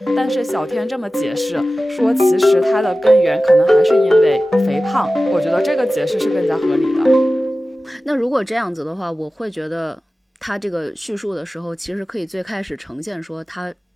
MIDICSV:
0, 0, Header, 1, 3, 480
1, 0, Start_track
1, 0, Tempo, 422833
1, 2239, Time_signature, 12, 3, 24, 8
1, 13227, End_track
2, 0, Start_track
2, 0, Title_t, "Balafon"
2, 0, Program_c, 0, 12
2, 0, Note_on_c, 0, 74, 54
2, 74, Note_on_c, 0, 71, 65
2, 75, Note_on_c, 0, 62, 82
2, 310, Note_off_c, 0, 74, 0
2, 315, Note_on_c, 0, 72, 66
2, 553, Note_off_c, 0, 62, 0
2, 555, Note_on_c, 0, 67, 73
2, 789, Note_off_c, 0, 71, 0
2, 802, Note_on_c, 0, 71, 70
2, 1035, Note_off_c, 0, 67, 0
2, 1036, Note_off_c, 0, 72, 0
2, 1292, Note_on_c, 0, 72, 60
2, 1293, Note_on_c, 0, 62, 69
2, 1515, Note_off_c, 0, 71, 0
2, 1529, Note_on_c, 0, 71, 66
2, 1760, Note_off_c, 0, 62, 0
2, 1773, Note_on_c, 0, 62, 81
2, 2006, Note_off_c, 0, 72, 0
2, 2018, Note_on_c, 0, 74, 65
2, 2245, Note_off_c, 0, 71, 0
2, 2247, Note_off_c, 0, 62, 0
2, 2255, Note_on_c, 0, 60, 80
2, 2490, Note_off_c, 0, 74, 0
2, 2501, Note_on_c, 0, 79, 59
2, 2729, Note_off_c, 0, 60, 0
2, 2746, Note_on_c, 0, 76, 59
2, 2965, Note_off_c, 0, 76, 0
2, 2975, Note_on_c, 0, 67, 78
2, 2978, Note_on_c, 0, 76, 73
2, 3213, Note_off_c, 0, 79, 0
2, 3217, Note_on_c, 0, 78, 64
2, 3448, Note_on_c, 0, 72, 77
2, 3450, Note_off_c, 0, 67, 0
2, 3684, Note_off_c, 0, 76, 0
2, 3698, Note_on_c, 0, 76, 61
2, 3927, Note_off_c, 0, 72, 0
2, 3932, Note_off_c, 0, 78, 0
2, 4173, Note_on_c, 0, 78, 62
2, 4176, Note_on_c, 0, 67, 65
2, 4396, Note_off_c, 0, 76, 0
2, 4410, Note_on_c, 0, 76, 67
2, 4645, Note_off_c, 0, 67, 0
2, 4659, Note_on_c, 0, 67, 85
2, 4890, Note_off_c, 0, 78, 0
2, 4897, Note_on_c, 0, 79, 65
2, 5129, Note_off_c, 0, 76, 0
2, 5132, Note_on_c, 0, 55, 81
2, 5133, Note_off_c, 0, 67, 0
2, 5370, Note_on_c, 0, 78, 58
2, 5372, Note_off_c, 0, 79, 0
2, 5492, Note_on_c, 0, 79, 65
2, 5592, Note_off_c, 0, 78, 0
2, 5610, Note_off_c, 0, 55, 0
2, 5610, Note_on_c, 0, 78, 59
2, 5713, Note_off_c, 0, 79, 0
2, 5730, Note_on_c, 0, 76, 70
2, 5832, Note_off_c, 0, 78, 0
2, 5848, Note_on_c, 0, 62, 82
2, 5850, Note_on_c, 0, 74, 68
2, 5952, Note_off_c, 0, 76, 0
2, 5972, Note_on_c, 0, 72, 73
2, 6072, Note_off_c, 0, 74, 0
2, 6093, Note_on_c, 0, 74, 70
2, 6193, Note_off_c, 0, 72, 0
2, 6209, Note_on_c, 0, 76, 62
2, 6310, Note_off_c, 0, 74, 0
2, 6324, Note_on_c, 0, 67, 76
2, 6324, Note_on_c, 0, 74, 64
2, 6328, Note_off_c, 0, 62, 0
2, 6431, Note_off_c, 0, 76, 0
2, 6445, Note_on_c, 0, 72, 67
2, 6548, Note_off_c, 0, 74, 0
2, 6563, Note_on_c, 0, 71, 65
2, 6669, Note_off_c, 0, 72, 0
2, 6688, Note_on_c, 0, 72, 62
2, 6788, Note_off_c, 0, 71, 0
2, 6805, Note_off_c, 0, 67, 0
2, 6806, Note_on_c, 0, 71, 56
2, 6911, Note_off_c, 0, 72, 0
2, 6923, Note_on_c, 0, 69, 61
2, 7029, Note_off_c, 0, 71, 0
2, 7043, Note_on_c, 0, 67, 62
2, 7046, Note_on_c, 0, 62, 72
2, 7148, Note_off_c, 0, 69, 0
2, 7161, Note_on_c, 0, 71, 63
2, 7268, Note_off_c, 0, 67, 0
2, 7283, Note_on_c, 0, 69, 65
2, 7387, Note_off_c, 0, 71, 0
2, 7398, Note_on_c, 0, 67, 61
2, 7507, Note_off_c, 0, 62, 0
2, 7507, Note_off_c, 0, 69, 0
2, 7518, Note_on_c, 0, 66, 69
2, 7520, Note_on_c, 0, 62, 76
2, 7624, Note_off_c, 0, 67, 0
2, 7642, Note_on_c, 0, 64, 64
2, 7744, Note_off_c, 0, 66, 0
2, 7751, Note_off_c, 0, 62, 0
2, 7765, Note_on_c, 0, 62, 65
2, 7866, Note_off_c, 0, 64, 0
2, 7884, Note_on_c, 0, 64, 61
2, 7988, Note_off_c, 0, 62, 0
2, 8005, Note_on_c, 0, 60, 72
2, 8050, Note_on_c, 0, 72, 70
2, 8098, Note_on_c, 0, 84, 71
2, 8107, Note_off_c, 0, 64, 0
2, 11499, Note_off_c, 0, 60, 0
2, 11545, Note_off_c, 0, 72, 0
2, 11593, Note_off_c, 0, 84, 0
2, 13227, End_track
3, 0, Start_track
3, 0, Title_t, "Balafon"
3, 0, Program_c, 1, 12
3, 0, Note_on_c, 1, 71, 67
3, 255, Note_off_c, 1, 71, 0
3, 2495, Note_on_c, 1, 66, 86
3, 2735, Note_off_c, 1, 66, 0
3, 2754, Note_on_c, 1, 67, 91
3, 3481, Note_off_c, 1, 67, 0
3, 3481, Note_on_c, 1, 72, 96
3, 3937, Note_off_c, 1, 72, 0
3, 3951, Note_on_c, 1, 72, 98
3, 4185, Note_off_c, 1, 72, 0
3, 4189, Note_on_c, 1, 69, 90
3, 4425, Note_off_c, 1, 69, 0
3, 4432, Note_on_c, 1, 67, 77
3, 4666, Note_off_c, 1, 67, 0
3, 4667, Note_on_c, 1, 69, 91
3, 5139, Note_on_c, 1, 71, 85
3, 5152, Note_off_c, 1, 69, 0
3, 7486, Note_off_c, 1, 71, 0
3, 8007, Note_on_c, 1, 72, 75
3, 11456, Note_off_c, 1, 72, 0
3, 13227, End_track
0, 0, End_of_file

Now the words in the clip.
但是小天这么解释说，其实他的根源可能还是因为肥胖。我觉得这个解释是更加合理的。那如果这样子的话，我会觉得他这个叙述的时候，其实可以最开始呈现说他